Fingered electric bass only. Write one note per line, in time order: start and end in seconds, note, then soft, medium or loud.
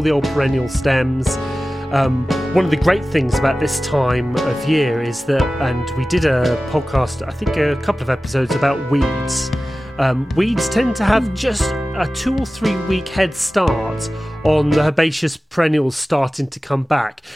0.00 0.19 A1 loud
0.23 0.71 E1 medium
0.75 1.23 E1 medium
1.27 2.00 F#1 loud
2.04 2.77 F#1 medium
2.82 3.30 F#1 loud
3.33 5.36 F#1 loud
5.40 6.13 E1 loud
6.18 6.91 E1 medium
6.95 7.43 E1 medium
7.47 8.98 E1 medium
9.02 10.27 C2 loud
10.31 11.05 C2 medium
11.09 11.57 C2 loud
11.60 13.63 C2 loud
13.68 14.41 A1 loud
14.45 14.69 A1 medium
14.70 14.88 A1 loud